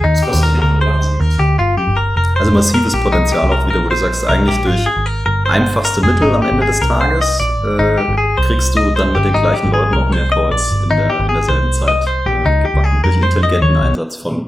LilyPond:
<<
  \new Staff \with { instrumentName = "Clean electric guitar" } { \time 4/4 \key aes \lydian \tempo 4 = 154 ees'8 g'8 bes'8 bes'8 c''4 bes'8 g'8 | f'8 g'8 bes'8 bes'8 c''4 bes'8 g'8 | ees'8 g'8 bes'8 bes'8 c''4 bes'8 g'8 | f'8 aes'8 bes'8 bes'8 c''4 bes'8 aes'8 |
ees'8 g'8 aes'8 bes'8 c''8 ees''8 d''4 | ees'8 g'8 aes'8 c''4 ees''8 c''8 g'8 | ees'8 g'8 aes'8 bes'8 c''8 ees''8 d''4 | ees'8 g'8 aes'8 c''4 ees''8 c''8 g'8 |
ees'8 g'8 aes'8 bes'8 c''8 ees''8 des''4 | }
  \new Staff \with { instrumentName = "Picked electric bass" } { \clef bass \time 4/4 \key aes \lydian ees,8 r16 ees,8. d,4. ees,8 d,8 | g,,8 r16 g,,8. f,,2 bes,,8 | c,8 r16 c,8. bes,,4. c,8 bes,,8 | aes,,8 r16 aes,,8. g,,2 f,,8 |
aes,,8 r16 aes,,8. c,4. bes,,8 g,,8 | aes,,8 r16 aes,,8. c,2 g,,8 | aes,,8 r16 aes,,8. c,4. bes,,8 g,,8 | aes,,8 r16 aes,,8. c,2 bes,,8 |
des,8 r16 des,8. f,4. ees,8 c,8 | }
>>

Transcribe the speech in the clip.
Das kostet dich auch eine wahnsinnige Zeit. Hm. Also massives Potenzial auch wieder, wo du sagst, eigentlich durch einfachste Mittel am Ende des Tages äh, kriegst du dann mit den gleichen Leuten auch mehr Calls in, der, in derselben Zeit äh, gebacken, durch intelligenten Einsatz von.